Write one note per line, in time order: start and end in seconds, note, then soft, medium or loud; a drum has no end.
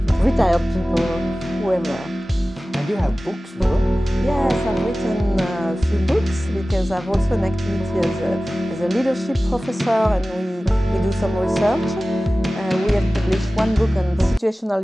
0.07 3.39 E1 medium
0.07 0.72 F#3 medium
0.07 0.73 B3 medium
0.07 kick loud
0.07 ride medium
0.12 0.75 E4 medium
0.53 ride medium
0.75 3.56 F#3 medium
0.80 3.58 B3 medium
0.84 3.60 E4 medium
0.97 snare loud
0.97 ride medium
1.41 snare soft
1.41 ride medium
1.85 ride medium
2.29 kick loud
2.29 open hi-hat medium
2.56 snare soft
2.74 snare loud
2.74 ride medium
2.99 kick medium
3.18 ride medium
3.60 5.79 E1 medium
3.60 4.25 F#3 medium
3.60 4.26 B3 medium
3.60 kick loud
3.60 ride medium
3.65 4.27 A4 medium
4.06 ride medium
4.28 7.09 F#3 medium
4.32 7.11 B3 medium
4.37 7.13 E4 loud
4.50 snare loud
4.50 ride medium
4.77 snare medium
4.95 ride medium
5.20 kick medium
5.38 snare loud
5.38 ride medium
5.82 6.70 D2 medium
5.82 ride medium
6.08 snare loud
6.08 ride medium
6.26 ride medium
6.70 7.10 E1 loud
6.70 kick medium
6.70 open hi-hat medium
6.97 snare soft
7.13 10.44 F#1 loud
7.13 7.78 F#3 medium
7.13 7.79 A3 medium
7.13 kick loud
7.13 ride medium
7.18 7.80 E4 medium
7.59 ride medium
7.80 10.61 F#3 medium
7.85 10.64 A3 medium
7.90 10.66 E4 medium
8.03 snare loud
8.03 ride medium
8.47 snare soft
8.47 ride medium
8.91 ride medium
9.35 kick loud
9.35 open hi-hat medium
9.63 snare soft
9.80 snare loud
9.80 ride medium
10.05 kick medium
10.23 ride medium
10.66 12.85 F#1 loud
10.66 11.31 F#3 medium
10.66 11.32 A3 medium
10.66 kick loud
10.66 ride medium
10.71 11.33 A4 loud
11.12 ride medium
11.34 14.14 F#3 medium
11.38 14.16 A3 medium
11.43 14.19 E4 loud
11.56 snare loud
11.56 ride medium
11.83 snare medium
12.01 ride medium
12.26 kick loud
12.44 snare loud
12.44 ride medium
12.71 snare loud
12.71 ride medium
12.89 13.73 A1 medium
12.89 snare loud
12.89 ride medium
13.15 snare loud
13.15 ride medium
13.32 snare loud
13.32 ride medium
13.58 snare loud
13.58 ride medium
13.76 14.17 C#2 medium
13.76 ride medium
14.19 14.37 E1 loud
14.19 14.37 F#3 medium
14.19 14.37 B3 medium
14.19 kick loud
14.19 ride medium
14.23 14.37 E4 medium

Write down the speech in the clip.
retired people, whoever. And you have books as well. Yes, I've written a few books because I've also an activity as a, as a leadership professor and we, we do some research. Uh, we have published one book on situational